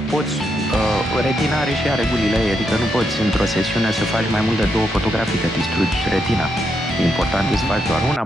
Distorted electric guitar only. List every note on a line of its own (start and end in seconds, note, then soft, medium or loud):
0.08 0.37 D3 medium
0.08 0.38 A3 medium
0.40 0.70 D3 medium
0.40 0.70 A3 medium
0.72 1.37 E2 loud
0.72 1.37 B2 loud
0.72 1.39 E3 loud
1.38 1.69 E2 medium
1.38 1.69 B2 medium
1.38 1.71 E3 loud
1.70 2.01 E2 medium
1.70 2.02 B2 loud
1.70 2.03 E3 loud
2.03 2.67 E2 medium
2.03 2.68 B2 loud
2.03 2.70 E3 loud
2.69 3.00 E2 medium
2.69 3.00 B2 medium
2.69 3.02 E3 loud
3.01 3.31 E2 medium
3.01 3.32 B2 loud
3.01 3.34 E3 medium
3.33 3.96 A2 loud
3.33 3.98 E3 loud
3.33 3.98 A3 loud
3.98 4.29 A2 medium
3.98 4.30 E3 medium
3.98 4.30 A3 medium
4.30 4.61 A2 loud
4.30 4.62 E3 loud
4.30 4.62 A3 loud
4.62 5.27 A2 medium
4.62 5.29 E3 loud
4.62 5.28 A3 loud
5.28 5.59 A2 medium
5.28 5.61 E3 medium
5.28 5.60 A3 medium
5.60 5.90 A2 medium
5.60 5.93 E3 medium
5.60 5.91 A3 medium
5.92 6.55 E2 loud
5.92 6.56 B2 loud
5.92 6.57 E3 loud
6.56 6.88 E2 medium
6.56 6.89 B2 medium
6.56 6.91 E3 loud
6.90 7.20 E2 medium
6.90 7.21 B2 loud
6.90 7.22 E3 loud
7.21 7.85 E2 medium
7.21 7.85 B2 medium
7.21 7.87 E3 loud
7.86 8.16 E2 medium
7.86 8.16 B2 medium
7.86 8.16 E3 medium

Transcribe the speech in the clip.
poți uh, retina are și ea regulile ei, adică nu poți într-o sesiune să faci mai mult de două fotografii, că distrugi retina. Important uh-huh. e să faci doar una,